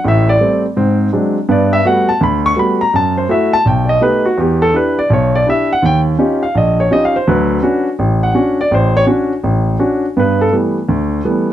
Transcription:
grand piano
0.04 A1 A2 E5
0.29 D5
0.40 G3 A3 C4
0.77 G#2 C4
1.13 F#3 G#3 C4 D4
1.49 G2 B3 D5
1.73 E5
1.85 G3 A3 B3 F#4 F#5
2.09 A5
2.21 D2 B5
2.46 C#6
2.56 G3 A3 B3 F#4 B5
2.81 A#5
2.94 F#2 A5
3.17 C5
3.29 A3 E4 F#4 E5
3.53 A5
3.65 B1 G5
3.85 D5
3.89 D#5
4.01 A3 B3 D#4 G4 B4
4.26 F#4
4.38 E2 G4
4.62 A4
4.74 D4 E4 G4 B4
4.99 D5
5.10 B1 C#5
5.35 D5
5.46 D4 E4 G4 E5
5.73 F#5
5.82 D#2 G5
6.19 C#4 D#4 F4 G4
6.43 F5
6.55 A#1 D#5
6.80 C#5
6.91 C#4 D#4 F4 G4 D#5
7.05 F5
7.16 C5
7.27 D2 F#3 B4
7.63 C#4 D4 F#4
7.99 A1
8.23 F#5
8.35 C#4 D4 F#4
8.61 D5
8.71 A1 C5
8.97 C#5
9.07 C#4 D4 F#4
9.44 A1
9.79 C#4 D4 F#4
10.17 G2 B3 B4
10.41 A4
10.52 E3 G3 A3 B3
10.88 D2
11.25 E3 G3 A3 B3

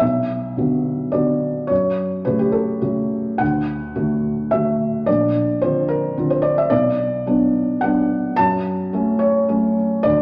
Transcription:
felt piano
0.00 B1 E5
0.57 D3 B3 F#4
1.12 D3 B3 F#4 D5
1.67 F#2 C#5
2.25 C#3 A3 F#4 B4
2.39 G4
2.52 A4
2.81 C#3 A3 F#4
3.38 D2 F#5
3.96 D3 A3 F#4
4.51 D3 A3 F#4 E5
5.06 A#1 D5
5.62 D3 C4 F4 C5
5.88 A#4
6.17 D3 C4 F4
6.30 C5
6.42 D5
6.58 E5
6.70 B1 D5
7.26 F#3 B3 D4
7.81 F#3 B3 D4 F#5
8.36 F#2 A5
8.93 F#3 A3 C#4
9.19 C#5
9.48 F#3 A3 C#4
10.03 D2 D5

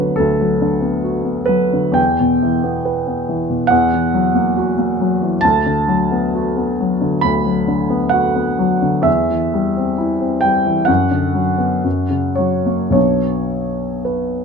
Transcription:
grand piano
Already playing: D2 D3 F#3 B3 F#4 B4 C#5
0.16 D2 A4
0.40 F#3
0.62 D3
0.81 B3
1.04 F#4
1.24 B3
1.46 F#3 B4
1.73 D3
1.92 E2 G5
2.20 B2
2.42 E3
2.63 B3
2.85 B4
3.07 B3
3.29 E3
3.50 B2
3.67 E2 F#5
3.93 E3
4.14 F#3
4.35 A#3
4.57 F#4
4.78 A#3
5.00 F#3
5.22 E3
5.41 D2 A5
5.66 D3
5.88 F#3
6.11 B3
6.34 F#4
6.57 B3
6.80 F#3
7.01 D3
7.21 D2 B5
7.46 F#3
7.68 D3
7.90 B3
8.09 F#4 F#5
8.35 B3
8.59 F#3
8.82 D3
9.01 E2 E5
9.30 E3
9.54 G3
9.76 C4
9.98 E4
10.20 C4
10.41 G3 G5
10.66 E3
10.85 F#2 F#5
11.11 D3
11.35 F#3
11.58 B3
11.84 F#2
12.09 C#3
12.35 F#3 C#5
12.66 A#3
12.90 B1 F#3 B3 D4 C#5
14.05 B4

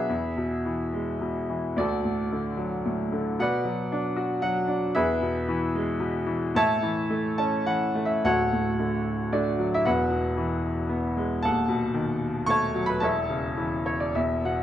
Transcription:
grand piano
Already playing: B2 F#3 B3 D4 G#4 B4 D5 E5 F#5
0.09 E2
0.37 B2
0.65 E3
0.93 G#3
1.21 B2
1.50 E3
1.77 D2 F#4 A4 D5
2.04 A2
2.32 D3
2.57 F#3
2.86 A2
3.12 D3
3.39 B2 B4 D5 F#5
3.65 F#3
3.92 D4
4.16 F#4
4.42 F#3 F#5
4.68 D4
4.95 E2 G#4 B4 E5
5.22 B2
5.48 E3
5.75 G#3
6.00 B2
6.26 E3
6.55 A2 C#5 E5 A5
6.82 E3
7.10 A3
7.38 C#4 A5
7.66 E3 F#5
7.95 A3
8.05 E5
8.24 D1 D2 F#4 A4 C#5 F#5
8.53 A2
8.79 D3
9.33 A3 D4 F#4 D5
9.59 F#3
9.74 E4 E5
9.85 E1 E2 F#4 B4 F#5
10.11 B2
10.37 E3
10.89 B3
11.17 G#3
11.43 D#1 D#2 A4 F#5 A5
11.69 B2
11.94 D#3
12.46 A3 C#5 A5 C#6
12.75 F#3
12.86 B4 B5
13.00 E1 E2 A4 C#5 E5 A5
13.30 C#3
13.57 E3
13.86 C#5
14.00 D5
14.15 E1 E2 E5
14.45 B2 F#5

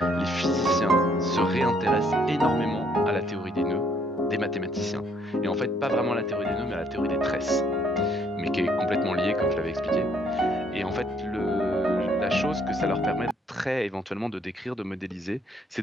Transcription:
grand piano
Already playing: F2 D#5 D#6
0.43 F3 G#3 C#4
0.65 C#5 C#6
0.90 F3 G#3 C#4 C5 C6
1.37 F#2 A#4 A#5
1.61 A#4 A#5
1.87 D#3 A#3 D#4 G#4 G#5
2.13 F#4 F#5
2.40 D#3 A#3 D#4 A#4 F#5 A#5
2.95 G#2 G#4 F5 G#5
3.56 G#3 C#4 F4
4.18 G#3 C#4 F4
4.76 G#2
5.33 G#3 C4 D#4
5.89 G#3 C4 D#4 C#5
6.32 D#5
6.45 C#2 F5
6.97 G#3 C#4 F4
7.09 C#5
7.21 D#5
7.48 G#3 C#4 F4 C#5
7.72 F5
7.84 D#5
7.96 G#2 F5
8.46 G#3 C#4 F4
8.67 D#5
8.80 F#5
8.93 G#3 C#4 F4 F5
9.18 D#5
9.29 C5
9.40 C#2 C#5
9.77 D#5
9.88 F#3 A#3 D#4 C#5
10.14 D#5
10.26 F5
10.39 F#3 A#3 D#4 F#5
10.89 C#2
11.37 F#3 A#3 D#4
11.48 F5
11.60 D#5
11.73 C#5
11.84 F#3 A#3 D#4 D#5
11.97 C5
12.08 C#5
12.19 F5
12.31 C2 D#5
12.43 F#5
12.55 F5
12.68 F#5
12.80 D#3 G#3 D#4 F5
13.04 F#5

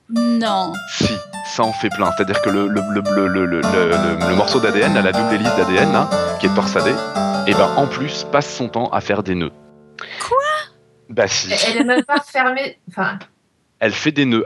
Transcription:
harpsichord
0.16 D5
0.46 E5
0.74 F5
1.03 D5
1.33 A5
1.63 G5
1.91 F5
2.05 E5
2.34 D5
2.48 F5
2.77 E5
3.05 D5
3.63 F2 A3 F4 D5
3.92 G2 G3 E4 E5
4.21 A2 F3 D4 F5
4.36 G3
4.51 A3 D5
4.67 A#3
4.82 G2 C4 E4 A5
5.14 A#2 D4 G5
5.30 E4
5.45 A2 D4 F4 F5
5.61 C4
5.77 G2 A#3 G4
5.94 C4
6.11 F2 D4 A4 D5
6.27 E4
6.43 G2 D4
6.62 C4
6.79 A2 C#4 E4 E5
6.97 D4
7.15 G2 E4 G4
7.34 C#4
7.51 D2 F3 A3 D4 A4 F5

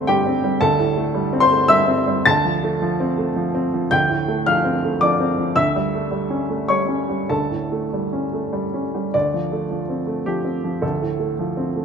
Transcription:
upright piano
Already playing: D2 G3 A3 C4 C5 C6
0.07 G3 G4 G5
0.26 C4
0.44 G3
0.61 D2 A4 A5
0.79 A2
0.97 A3
1.15 G3
1.33 C4
1.40 C5 C6
1.51 A3
1.68 G3 E5 E6
1.88 C4
2.07 G3
2.25 D2 A5 A6
2.45 F3
2.63 A3
2.82 F3
3.00 C4
3.18 A3
3.36 F3
3.54 C4
3.74 F3
3.91 D2 G5 G6
4.09 A2
4.28 A3
4.46 F3 F5 F6
4.65 C4
4.84 A3
5.01 F3 D5 D6
5.20 C4
5.38 F3
5.56 D2 E5 E6
5.76 G3
5.94 A3
6.12 G3
6.30 C#4
6.50 A3
6.68 G3 C#5 C#6
6.89 C#4
7.09 G3
7.30 D2 A4 A5
7.51 A2
7.72 A3
7.93 G3
8.13 C#4
8.33 A3
8.53 G3
8.74 C#4
8.95 G3
9.14 D2 D5
9.34 F3
9.52 A3
9.70 F3
9.89 C4
10.07 A3
10.26 F3 G4
10.45 C4
10.64 F3
10.82 D2 A4
11.02 A2
11.20 A3
11.39 F3
11.57 C4
11.76 A3

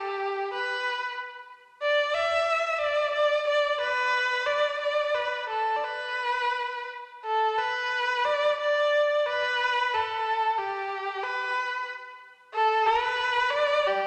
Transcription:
erhu
Already playing: G4
0.53 B4
1.83 D5
2.14 E5
2.72 E5
2.78 D5
3.13 D5
3.47 D5
3.80 B4
4.46 D5
4.81 D5
5.14 B4
5.49 A4
5.76 D5
5.84 B4
7.25 A4
7.58 B4
8.25 D5
8.60 D5
9.19 D5
9.26 B4
9.94 A4
10.57 G4
11.24 B4
12.54 A4
12.86 B4
13.51 D5
13.87 G4

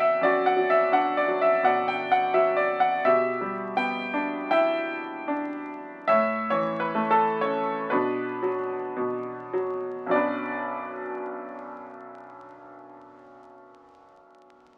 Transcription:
grand piano
Already playing: B2 F#3 D4 D5 F#5 G5
0.00 E5
0.21 F#2 F#4 D5
0.46 F#5
0.56 F#3
0.70 E5
0.92 D4 F#5
1.17 D5
1.28 F#3
1.41 E5
1.63 B2 D5 F#5
1.88 G5
2.12 F#5
2.34 F#3 E5
2.57 D5
2.80 F#5
3.05 B2 G4 E5
3.41 G3
3.77 B3 G5
4.14 D4
4.51 E4 E5 G5
5.28 D4
6.08 A2 C#5 E5
6.50 E3 C#5
6.80 B4
6.95 A3
7.11 A4
7.41 C#4 C#5
7.90 B2 D4 B4
8.43 F#3
8.96 B2
9.53 F#3
10.06 B1 F#2 F#3
10.11 B3 D4 D5
10.16 B4

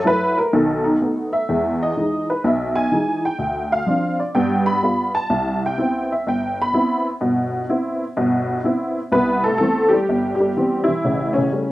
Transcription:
honky-tonk piano
0.04 F#3 A3 E4 B4
0.38 A#4
0.53 B1 D#3 A4
0.84 D#4
1.02 A3 B3 D#4
1.33 E5
1.49 E2 G#3
1.83 D#5
1.97 E3 G#3 D#4
2.30 B4
2.44 B1 E5
2.75 G#5
2.92 E3 G#3 D#4
3.25 G5
3.39 D2
3.72 F5
3.86 F3 C4 D4
4.20 D5
4.35 G2 B3 G5
4.66 B5
4.83 G3 B3 F4
5.15 A5
5.30 C2
5.66 G5
5.78 B3 C4 E4
6.12 E5
6.27 G1 G5
6.62 B5
6.74 B3 C4 E4
7.21 G1 B2
7.69 B3 C4 E4
8.17 G1 B2
8.64 B3 C4 E4
9.12 C2 B3 B4
9.44 A3 A4
9.58 E3 B3 C4 A4
9.62 A3
9.89 G4
9.93 G3
10.09 G1
10.35 G4
10.40 G3
10.56 E3 B3 C4
10.84 E4
10.88 E3
11.05 A1 C#3
11.33 C#4
11.38 C#3
11.52 G3 A3 C#4

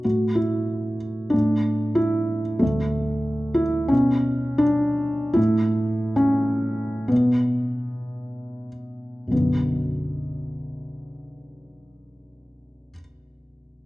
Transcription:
felt piano
0.04 A2 F#4
0.35 E4
1.30 A2 D4
1.95 E4
2.59 D2 A3
3.54 E4
3.88 B2 C#4
4.58 D4
5.34 A2 E4
6.16 C#4
7.08 B2 B3
9.27 B1 F#2 B3
9.34 D3 F#3

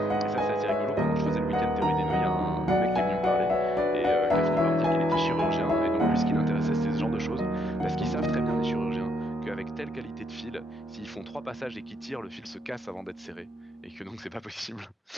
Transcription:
upright piano
Already playing: G#1 G#2 G#3 D#4 B4 C#5 D#5 E5 F#5
0.10 G#3 D#5 F#5
0.38 B3 D#5 G#5
0.68 G#3 C#5 E5
0.97 D#1 D#2 A#4 D#5
1.25 D#3 B4 D#5
1.53 A#3 D#5 F#5
1.82 D#3 F#5 A#5
2.10 F#3 D#5 F#5
2.40 D#3
2.68 B1 B2 D5 F#5
2.96 B3 E5 G#5
3.23 F#4 D5 F#5
3.50 B3 C#5 E5
3.77 D4 B4 D5
4.04 B3 D5 F#5
4.30 E1 E2 B4 E5
4.57 E3 C#5 E5
4.84 B3 E5 G#5
5.12 E3 G#5 B5
5.39 G#3 E5 G#5
5.69 E3 C#5 E5
6.00 D#1 D#2 D#5 F#5
6.32 D#3
6.64 A#3
6.99 D#3
7.38 F#3 D#5
7.80 D#3 F#5
8.00 D#2
8.10 A#2
8.19 D#3 D#5
8.29 A#3
8.38 F#4
8.47 A#4

